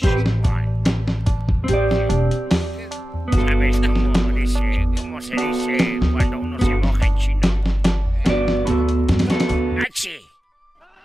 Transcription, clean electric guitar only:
\new Staff \with { instrumentName = "Clean electric guitar" } { \time 4/4 \key g \major \tempo 4 = 73 <c' g' b'>16 r4. r16 <c' g' d''>2 | <b fis' a'>2~ <b fis' a'>8 <b fis' a'>4. | <b fis' a'>16 r4. r16 <b fis' d''>8 <b fis' a'>8. <b fis' a'>8. | }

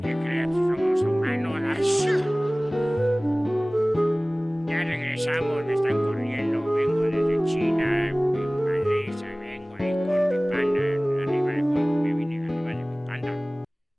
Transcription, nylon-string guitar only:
\new Staff \with { instrumentName = "Nylon-string guitar" } { \time 4/4 \key a \major \tempo 4 = 123 << { <b d' g'>4 r8 <g cis' e'>4. <g cis' e'>4 | <a b fis'>4. <a b fis'>4. <a b fis'>8 r8 | <b d' gis'>4. <b d' gis'>4. <b d' gis'>4 | <gis cis' e'>4 <gis cis' e'>4. <gis cis' e'>4 <gis b f'>8~ |
<gis b f'>4 <gis b eis'>4 r8 <gis b eis'>4. | <cis' e' a'>4. <cis' e' a'>4. <cis' e' a'>8 r8 | <b d' gis'>4 r8 <b d' gis'>4. <b d' gis'>4 | } \\ { e2 a,2 | d2 a,2 | e2 b,2 | a,2 e2 |
cis2 gis,2 | fis2 cis2 | e2 b,2 | } >> }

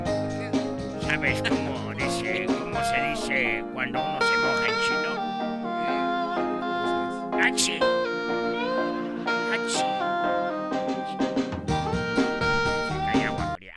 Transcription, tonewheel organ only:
<<
  \new Staff \with { instrumentName = "Tonewheel organ" } { \time 4/4 \key bes \minor \tempo 4 = 124 aes'1 | f'1 | \key ees \major g'1 | aes'1 |
f'1 | g'1~ | g'1 | }
  \new Staff \with { instrumentName = "Tonewheel organ" } { \clef bass \time 4/4 \key bes \minor << { c'1 | bes1 | \key ees \major bes1 | c'1 |
bes1 | c'1 | bes1 | } \\ { <ees aes>1 | <des f>2 <d aes>2 | <ees g>1 | <f aes>1 |
d1 | <ees g>1~ | <ees g>1 | } >> }
>>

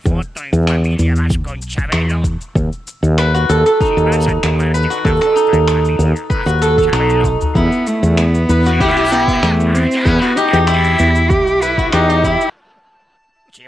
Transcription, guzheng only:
\new Staff \with { instrumentName = "Guzheng" } { \time 4/4 \key e \minor \tempo 4 = 96 r1 | r4 b'16 fis'16 a'16 a'16 dis'4 r8 b'16 fis'16 | a'16 a'16 dis'4 r8 b'16 fis'16 a'16 a'16 dis'4 | e'4 r8 b'16 fis'16 g'16 g'16 e'4 r8 |
b'16 fis'16 g'16 g'16 e'4 r8 b'16 fis'16 g'16 g'16 e'8 | }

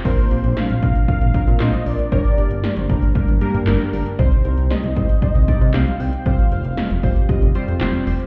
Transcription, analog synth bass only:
\new Staff \with { instrumentName = "Analog synth bass" } { \clef bass \time 4/4 \key bes \mixolydian \tempo 4 = 116 bes,,16 r16 bes,,16 bes,,16 r16 bes,,16 bes,,16 r8 bes,,16 r16 bes,16 bes,,16 r16 bes,,16 r16 | g,,16 r16 g,,16 g,,16 r16 g,,16 g,,16 r8 g,,16 r16 g,16 g,,16 r16 g,,16 r16 | c,16 r16 c,16 c,16 r16 c,16 c,16 r8 c,16 r16 c16 c,16 r16 c,16 r16 | f,,16 r16 f,,16 f,,16 r16 f,,16 f,,16 r8 f,,16 r16 f,16 f,,16 r16 f,,16 r16 | }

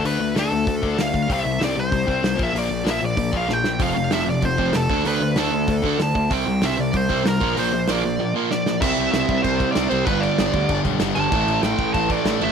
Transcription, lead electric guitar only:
\new Staff \with { instrumentName = "Lead electric guitar" } { \time 4/4 \key c \major \tempo 4 = 192 b'4 a'2 f''4 | e''4 d''8 c''2 e''8 | d''4 e''8 d''4 f''8 g''4 | f''4 e''8 d''8 c''4 a'4 |
b'4 a'2 a''4 | g''4 e''8 d''8 c''4 bes'4 | c''4 d''4. r8 d''4 | e''4 e''4 c''4 d''8 c''8 |
b'8 d''2 r4 a''8~ | a''4 g''4 a''8 d''4 e''8 | }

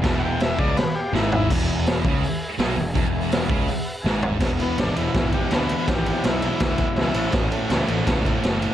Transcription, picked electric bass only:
\new Staff \with { instrumentName = "Picked electric bass" } { \clef bass \time 4/4 \key e \mixolydian \tempo 4 = 164 e,,4. cis,8 r4 gis,,4 | e,,4. cis,8 r4 b,,8 e,,8 | e,,4. cis,8 r4 gis,,4 | e,,4 gis,,8 e,,8 gis,,4 d,4 |
gis,,4 b,,4 d,4 cis,8 a,,8 | a,,4 cis,8 a,,8 cis,4 fis,,4 | }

